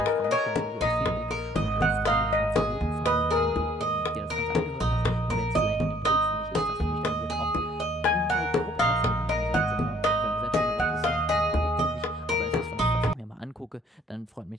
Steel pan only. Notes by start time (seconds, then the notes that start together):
0.07 A#4
0.24 D#5
0.32 C#5
0.82 D#5
1.82 F#5
2.07 F5
2.33 D#5
3.07 B4
3.32 A#4
8.05 G#5
8.30 F#5
8.79 F5
9.29 D#5
9.54 F#5
10.04 D#5
10.54 D#5
10.80 F#5
11.04 F5
11.30 D#5